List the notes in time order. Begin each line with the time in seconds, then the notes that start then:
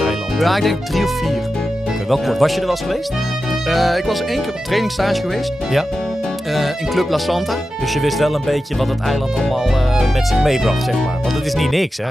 Already playing: D#2 D#5
0.28 G#1 D#3 F#3 C4 D#4 G#4
0.61 D#3 F#3 C4 D#4 G#4
0.82 F5
0.91 E1 E3 B3 D4 G#4 B4
1.22 A1 C#3 E3 A3 C#4 G#4 C#5
1.54 C#3 E3 A3 C#4 G#4 C#5
1.86 C#3 E3 A3 C#4 G#4 E5
2.06 C#5
2.15 F#1 C#3 E3 A3 C#4 F#4
2.48 C#3 E3 A3 C#4 F#4
2.70 E5
2.80 C#3 E3 A3 C#4 F#4 C#5
3.10 B1 B2 F#3 A3 D#4 F#4
3.14 D#5
3.42 B2 F#3 A3 D#4 F#4 D#5
3.74 B2 F#3 A3 D#4 F#4 F#5
3.94 D5
4.04 E2 E3 B3 D4 G#4
4.35 C#2 E3 B3 D4 G#4
4.56 E5
4.66 B1 E3 B3 D4 G#4 B4
4.97 A1 C#3 E3 A3 C#4 F#4 C#5
5.28 B1 C#3 E3 A3 C#4 F#4 C#5
5.60 C#2 C#3 E3 A3 C#4 F#4 E5
5.81 C#5
5.91 D2 D3 F#3 A3 C#4 F#4
6.23 D3 F#3 A3 C#4 F#4
6.44 E5
6.54 D3 F#3 A3 C#4 F#4
6.85 E2 E3 B3 D4 G#4 B4
7.07 C#5
7.17 E3 B3 D4 G#4 D5
7.48 E3 B3 D4 G#4 E5
7.70 A4
7.79 A1 C#3 E3 A3 C#4 G#4
8.11 C#3 E3 A3 C#4 G#4
8.43 C#3 E3 A3 C#4 G#4
8.73 A1 C#3 E3 A3 C#4 G#4
9.04 C#3 E3 A3 C#4 G#4
9.25 C5
9.36 C#3 E3 A3 C#4 G#4 C#5
9.57 D5
9.66 F#1 C#3 E3 A3 C#4 F#4
9.70 E5
9.89 G#5
9.99 C#3 E3 A3 C#4 F#4 G5
10.19 F5
10.30 C#3 E3 A3 C#4 F#4 F#5
10.50 E5
10.60 B1 B2 F#3 A3 D#4 F#4 D#5
10.82 F#4
10.92 B2 F#3 A3 D#4 F#4 A4
11.13 C#5
11.23 B2 F#3 A3 D#4 F#4 D#5
11.44 C#5
11.54 E2 E3 B3 D4 G#4 B4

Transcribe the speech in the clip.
eiland? Ja, eh? ik denk drie of vier. Oké, wel kort. Ja. Was je er wel eens geweest? Ik was één keer op trainingsstage geweest. Ja. in Club La Santa. Dus je wist wel een beetje wat het eiland allemaal met zich meebracht, zeg maar. Want het is niet niks, hè?